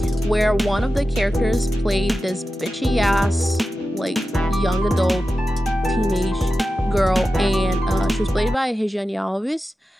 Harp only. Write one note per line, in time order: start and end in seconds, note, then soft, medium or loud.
4.35 4.87 B5 loud
4.52 5.74 D6 medium
4.81 5.06 C6 medium
5.00 5.09 B5 medium
5.09 5.47 B5 medium
5.38 5.84 A5 medium
5.47 6.12 B5 medium
5.66 6.59 G5 medium
5.85 7.30 A5 loud
6.12 6.37 B5 medium
6.31 6.57 C6 medium
6.51 7.35 B5 medium
6.59 7.21 G5 loud
7.15 8.54 F#5 medium
7.35 7.88 B5 loud
7.53 8.54 D6 medium
7.82 8.06 C6 medium
8.00 8.09 B5 medium
8.09 8.47 B5 medium
8.38 8.54 A5 medium
8.47 8.54 B5 medium